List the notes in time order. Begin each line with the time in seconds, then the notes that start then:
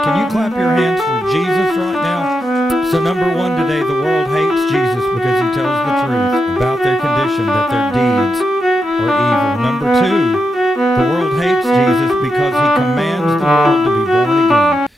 0.07 C#4
0.30 A3
0.53 B3
0.77 F#4
1.00 A4
1.24 G4
1.46 F#4
1.69 E4
1.94 D4
2.18 C#4
2.43 B3
2.70 E4
2.92 G4
3.16 F#4
3.37 B3
3.59 E4
3.81 G4
4.05 F#4
4.27 G4
4.50 E4
4.74 F#4
4.96 G4
5.19 F#4
5.41 E4
5.64 D4
5.86 C#4
6.09 B3
6.32 E4
6.56 G4
6.79 F#4
7.01 D4
7.24 E4
7.47 D4
7.69 C#4
7.93 B3
8.17 E4
8.40 G4
8.63 F#4
8.84 E4
9.08 D4
9.32 C#4
9.57 A#3
9.83 B3
10.10 E4
10.34 G4
10.56 F#4
10.78 B3
10.99 E4
11.21 G4
11.43 F#4
11.65 B3
11.87 E4
12.10 G4
12.32 F#4
12.54 D4
12.76 B3
12.98 G3
13.20 E3
13.42 D3
13.65 E4
13.86 G4
14.08 F#4
14.27 E4
14.50 D4
14.72 C#4